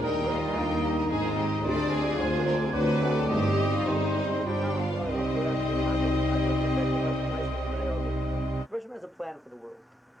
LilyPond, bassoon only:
\new Staff \with { instrumentName = "Bassoon" } { \clef bass \time 3/4 \key c \minor \tempo 4 = 102 g4 bes4 aes4 | g4 f8 f8 fis4 | g4 g4 f8 r8 | g2.~ |
g2. | }